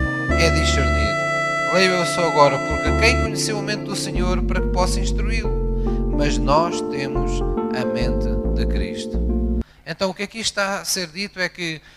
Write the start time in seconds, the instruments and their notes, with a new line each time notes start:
Already playing: tine electric piano C3 C4 D#4 A#4 D5, tonewheel organ D#3 A#3 C4 D#4, melodica D5
0.28 analog synth bass D2, tine electric piano D3 C4 E4 F4 D5, tonewheel organ D3 F3 E5, melodica E5
2.01 tonewheel organ D4
2.70 analog synth bass D2
2.85 analog synth bass D2, tine electric piano D3 C4 E4 F4 A4
4.15 analog synth bass G1, tine electric piano A3 A#3 F4
4.59 tine electric piano A#4
5.44 analog synth bass F1, tine electric piano A4
5.86 tine electric piano A3 A#3 F4 G4
6.13 tine electric piano D4
6.56 tine electric piano F4
6.72 tine electric piano A4
7.15 analog synth bass F1, tine electric piano F4
7.41 tine electric piano G4
7.57 tine electric piano A3 A#3 F4 A4
7.83 tine electric piano C5
8.01 analog synth bass G1
8.44 analog synth bass A1
9.14 analog synth bass A#1
9.29 tine electric piano A3 A#3 F4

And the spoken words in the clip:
é discernido. Leio eu só agora, porque quem conheceu a mente do Senhor para que possa instruí-lo? Mas nós temos a mente de Cristo. Então, o que aqui está a ser dito é que